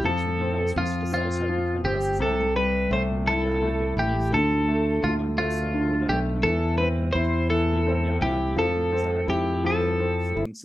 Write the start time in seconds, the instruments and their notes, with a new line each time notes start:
0.04 fingered electric bass F2, grand piano F3, clean electric guitar A4
0.41 grand piano C4
0.76 fingered electric bass F2, grand piano F3, clean electric guitar F4
1.13 grand piano C4, clean electric guitar F4
1.49 grand piano F3
1.84 fingered electric bass G1, grand piano C4, clean electric guitar G4
2.19 fingered electric bass C2, grand piano C3, clean electric guitar A4
2.56 grand piano G3, clean electric guitar B4
2.91 fingered electric bass C2, grand piano A3, clean electric guitar C5
3.28 grand piano E4, clean electric guitar A4
3.62 grand piano A3
3.97 fingered electric bass A1, grand piano E4, clean electric guitar G4
4.32 fingered electric bass D2, grand piano D3, clean electric guitar A4
4.68 grand piano A3
5.03 fingered electric bass D2, grand piano D3, clean electric guitar F4
5.38 grand piano A3, clean electric guitar F4
5.74 grand piano D3
6.09 fingered electric bass B1, grand piano A3, clean electric guitar G4
6.43 fingered electric bass E2, grand piano E3, clean electric guitar A4
6.78 grand piano C4, clean electric guitar B4
7.13 fingered electric bass E2, grand piano E4, clean electric guitar C5
7.50 grand piano E3, clean electric guitar A4
7.87 grand piano C4
8.21 fingered electric bass C2, grand piano E4, clean electric guitar G4
8.56 fingered electric bass F2, grand piano F3, clean electric guitar A4
8.92 grand piano C4
9.27 fingered electric bass F2, grand piano E4, clean electric guitar G4
9.64 grand piano F3, clean electric guitar A4
10.00 grand piano C4
10.36 fingered electric bass G1, grand piano E4